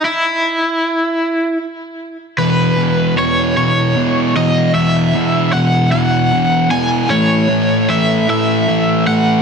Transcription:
<<
  \new Staff \with { instrumentName = "Overdriven electric guitar" } { \time 6/8 \key a \lydian \tempo 4. = 51 e'2 r4 | b'4 cis''8 cis''4 dis''8 | e''4 fis''8 fis''4 gis''8 | cis''4 e''8 e''4 fis''8 | }
  \new Staff \with { instrumentName = "Distorted electric guitar" } { \clef bass \time 6/8 \key a \lydian r2. | <e, b, e>8 <e, b, e>8 <e, b, e>8 <e, b, e>8 <e, b, e>8 <e, b, e>8 | <e, b, e>8 <e, b, e>8 <e, b, e>8 <e, b, e>8 <e, b, e>8 <e, b, e>8 | <a, e a>8 <a, e a>8 <a, e a>8 <a, e a>8 <a, e a>8 <a, e a>8 | }
>>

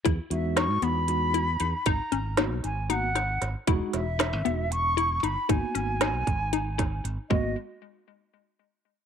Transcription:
<<
  \new Staff \with { instrumentName = "Flute" } { \time 7/8 \key gis \minor \tempo 4 = 116 r8 e''8 cis'''8 b''2 | ais''4 r8 gis''8 fis''4 r8 | r8 e''4. cis'''4 b''8 | gis''2. r8 |
dis''8 r2. | }
  \new Staff \with { instrumentName = "Synth arpeggio sound" } { \time 7/8 \key gis \minor e'4 dis'8 b4 e'8 dis'8 | dis'8 cis'8 dis'4 dis'8 dis'4 | e'4 dis'8 b4 e'8 dis'8 | dis'8 cis'8 dis'4 dis'8 dis'4 |
gis8 r2. | }
  \new Staff \with { instrumentName = "Tine electric piano" } { \time 7/8 \key gis \minor r8 <gis dis' fis'>4. <gis dis' fis'>8 r4 | r4 <ais b fis'>8 r8 <ais b fis'>8 r4 | <gis dis' fis'>8 r4 <gis dis' fis'>8 r4. | <ais b fis'>4. r2 |
<ais b fis'>8 r2. | }
  \new Staff \with { instrumentName = "Fingered electric bass" } { \clef bass \time 7/8 \key gis \minor e,16 r16 e,8. gis,16 e,4. e,16 r16 | gis,,16 r16 gis,,8. b,,16 gis,,4. gis,,16 r16 | e,,16 r16 e,,8. gis,,16 e,,4. g,,16 r16 | gis,,16 r16 gis,,8. b,,16 gis,,4. gis,,16 r16 |
gis,,8 r2. | }
  \new DrumStaff \with { instrumentName = "Drums" } \drummode { \time 7/8 <hh bd>8 hh8 <hh sn>8 hh8 hh8 hh8 hh8 | <hh bd>8 hh8 <hh sn>8 hh8 hh8 <hh sn>8 <hh sn>8 | <hh bd>8 <hh sn>8 <hh sn>8 hh8 hh8 hh8 hh8 | <hh bd>8 hh8 <hh sn>8 <hh bd>8 hh8 <hh bd sn>8 hh8 |
bd4 r4 r4. | }
>>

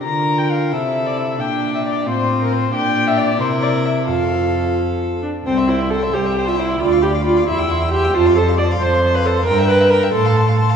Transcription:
<<
  \new Staff \with { instrumentName = "Violin" } { \time 6/8 \key f \major \tempo 4. = 90 bes''8. g''16 f''8 e''8. d''16 e''8 | g''8. e''16 d''8 c''8. bes'16 c''8 | g''8. e''16 d''8 c''8 d''8 e''8 | f''4. r4. |
\key c \major g''16 c'''16 g''16 c'''16 g''16 c'''16 g''16 c'''16 g''16 c'''16 g''16 c'''16 | b''16 d'''16 b''16 d'''16 b''16 d'''16 c'''16 e'''16 c'''16 e'''16 c'''16 e'''16 | a''16 c'''16 a''16 c'''16 a''16 c'''16 a''16 c'''16 a''16 c'''16 a''16 c'''16 | bes''16 g''16 bes''16 g''16 bes''16 g''16 c'''16 a''16 c'''16 a''16 c'''16 a''16 | }
  \new Staff \with { instrumentName = "Violin" } { \time 6/8 \key f \major bes'4. a'4. | g'4. f'4. | g'4. bes'4. | a'2~ a'8 r8 |
\key c \major c''16 e''16 c''16 e''16 c''16 e''16 c''16 e''16 c''16 e''16 c''16 e''16 | d''16 f''16 d''16 f''16 d''16 f''16 e''16 g''16 e''16 g''16 e''16 g''16 | c''16 f''16 c''16 f''16 c''16 f''16 c''16 f''16 c''16 f''16 c''16 f''16 | g''16 e''16 g''16 e''16 g''16 e''16 a''16 f''16 a''16 f''16 a''16 f''16 | }
  \new Staff \with { instrumentName = "Viola" } { \time 6/8 \key f \major f'4. e'4. | d'4. c'4. | d'4. e'4. | f'2~ f'8 d'8 |
\key c \major c'8 e'8 a'8 g'8. f'16 e'8 | f'8 g'8 f'8 e'4 g'8 | f'8 a'8 d''8 c''8. b'16 a'8 | bes'8 b'8 bes'8 a'4 r8 | }
  \new Staff \with { instrumentName = "Cello" } { \clef bass \time 6/8 \key f \major d4. c4. | bes,4. a,4. | bes,4. c4. | f,2~ f,8 r8 |
\key c \major c,4. c,4. | d,4. e,4. | f,4. f,4. | g,4. a,4. | }
>>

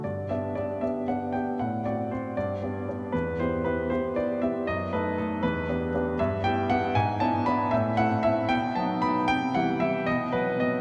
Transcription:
\new Staff \with { instrumentName = "Grand piano" } { \time 6/8 \key g \major \tempo 4. = 78 << { d''8 e''8 d''8 e''8 fis''8 g''8 | fis''8 d''8 c''8 d''4. | b'8 c''8 b'8 c''8 d''8 e''8 | dis''8 b'8 a'8 b'4. |
\key e \minor e''8 g''8 fis''8 gis''8 a''8 b''8 | e''8 fis''8 e''8 g''8 a''8 b''8 | g''8 fis''8 e''8 dis''8 b'8 dis''8 | } \\ { g,8 <b d' g'>8 <b d' g'>8 <b d' g'>8 <b d' g'>8 <b d' g'>8 | a,8 <c' fis'>8 <c' fis'>8 g,8 <b d' g'>8 <b d' g'>8 | e,8 <b e' g'>8 <b e' g'>8 <b e' g'>8 <b e' g'>8 <b e' g'>8 | fis,8 <a dis' a'>8 <a dis'>8 e,8 <b d' g'>8 <b d' g'>8 |
g,8 <b e' g'>8 <b e' g'>8 gis,8 <b d' e'>8 <b d' e'>8 | a,8 <a c' e'>8 <a c' e'>8 b,8 <fis b dis'>8 <fis b dis'>8 | c8 <e g e'>8 <e g e'>8 b,8 <fis b>8 <fis b b'>8 | } >> }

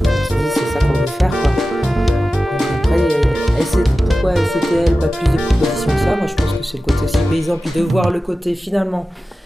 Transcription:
<<
  \new Staff \with { instrumentName = "Clean electric guitar" } { \time 4/4 \key g \minor \tempo 4 = 118 <f' bes' d''>16 r8 <f' bes' d''>16 r8 <f' bes' e''>16 <f' bes' d''>16 r8 <f' bes' d''>16 r16 <f' bes' d''>8 r8 | <f' bes' d''>16 r8 <f' bes' d''>16 r8 <f' bes' d''>16 <f' bes' d''>16 r8 <f' bes' d''>16 r8 <f' bes' d''>16 r8 | <f' bes' d''>16 r8 <f' bes' d''>16 r8 <f' bes' e''>16 <f' bes' d''>16 r8 <f' bes' d''>16 r16 <f' bes' d''>8 r8 | r8 <f' bes' d''>8 r8 <f' bes' d''>8 <f' bes' d''>8 r4. | }
  \new Staff \with { instrumentName = "Trumpet" } { \time 4/4 \key g \minor c''8 bes'4. f'8 g'4 f'8~ | f'8 g'4 bes'2 r8 | c''8 bes'4 r8 f'8 g'16. g'32 f'8 g'8~ | g'8 r2. r8 | }
  \new Staff \with { instrumentName = "Tine electric piano" } { \time 4/4 \key g \minor <g, d>16 r16 <f' a'>16 r16 <f' a'>16 <g, d>16 <f' a'>16 r16 <f' a'>16 <g, d>16 <bes f' a'>16 r8 <bes f' a'>16 <g, d>16 <bes f' a'>16 | <g, d>16 r16 <f' a'>16 r16 <f' a'>16 <g, d>16 <f' a'>16 r16 <f' a'>16 <g, d>16 <bes f' a'>16 r8 <bes f' a'>16 <g, d>16 <bes f' a'>16 | <g, d>16 r16 <f' a'>16 r16 <f' a'>16 <g, d>16 <f' a'>16 r16 <f' a'>16 <g, d>16 <bes f' a'>16 r8 <bes f' a'>16 <g, d>16 <bes f' a'>16 | r2 <g, d>8 r4. | }
  \new Staff \with { instrumentName = "Analog synth bass" } { \clef bass \time 4/4 \key g \minor g,,8 g,,16 r8 d,16 d,8 r16 c,16 r16 bes,,16 r8 c,16 fis,,16 | g,,8 g,,16 r8 d,16 d,8 r16 c,16 r16 bes,,16 r8 c,16 fis,,16 | g,,8 g,,16 r8 d,16 d,8 r16 c,16 r16 bes,,16 r8 c,16 fis,,16 | r8 g,,8 r8 g,,8 g,,8 r4. | }
  \new DrumStaff \with { instrumentName = "Drums" } \drummode { \time 4/4 <hh bd>8 hh8 <hh sn>8 <hh bd>16 hh16 hh16 bd16 hho16 <bd sn>16 <hh sn>8 hh8 | <hh bd>8 hh8 <hh sn>8 <hh bd>16 hh16 hh16 bd16 hho16 <bd sn>16 <hh sn>16 bd16 <hh bd sn>16 bd16 | <hh bd>8 hh8 <hh sn>8 <hh bd>16 hh16 hh16 bd16 hho16 <bd sn>16 <hh sn>8 <hh sn>8 | r8 <cymc bd sn>8 r8 <bd sn>8 <cymc bd sn>4 sn16 tommh16 toml16 tomfh16 | }
>>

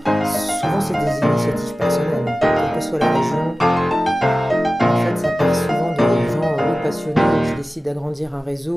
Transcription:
<<
  \new Staff \with { instrumentName = "Upright piano" } { \time 2/4 \key ees \major \tempo 4 = 101 <c'' ees'' aes''>16 f''16 ees''16 f''16 g''8 f''16 ees''16 | <aes' bes' d''>4 <aes' bes' d''>8. f''16 | <g' bes' ees''>16 f''8. <bes' ees'' g''>16 bes''8. | <f'' a'' d'''>16 c'''16 a''16 g''16 <a' c'' f''>8 ees''16 g''16 |
<bes' d'' f''>8. ees''16 <aes' bes' d''>8 f''8 | <aes' bes' d''>8. ees''16 <bes' d'' f''>4 | <ees, bes, g bes ees' g' ees''>8 r4. | }
  \new Staff \with { instrumentName = "Upright piano" } { \clef bass \time 2/4 \key ees \major <aes,, aes,>8 <aes c' ees'>8 <ees,, ees,>8 <aes c' ees'>8 | <bes,, bes,>8 <aes bes d'>8 <f,, f,>8 <aes bes d'>8 | <ees,, ees,>8 <g bes ees'>8 <bes,, bes,>8 <g bes ees'>8 | <f,, f,>8 <f a ees'>8 <c, c>8 <f a ees'>8 |
<bes,, bes,>8 <f aes d'>8 <f,, f,>8 <f aes d'>8 | <bes,, bes,>8 <f aes d'>8 <f,, f,>8 <f aes d'>8 | r2 | }
>>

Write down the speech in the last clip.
souvent, c'est des initiatives personnelles, quelle que soit la région. En fait, ça part souvent de gens ou passionnés ou qui décident d'agrandir un réseau